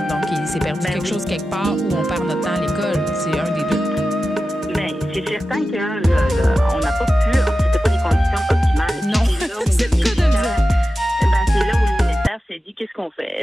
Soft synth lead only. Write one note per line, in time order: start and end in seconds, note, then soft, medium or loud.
0.00 0.84 G5 loud
1.92 2.19 C5 loud
2.18 2.45 A#4 medium
2.43 2.84 D#5 loud
2.83 2.97 C5 medium
2.95 5.53 D#5 loud
6.06 6.33 C5 loud
6.32 6.59 A#4 medium
6.57 6.85 D5 medium
6.83 7.11 F5 loud
7.09 7.34 D#5 loud
7.35 7.88 D#5 loud
7.87 8.14 F5 loud
8.12 9.15 G5 loud
10.19 10.47 D#5 loud
10.45 10.70 F5 loud
10.71 10.82 F5 medium
10.97 11.44 A#5 loud
11.49 12.02 G#5 loud
12.01 12.27 F5 loud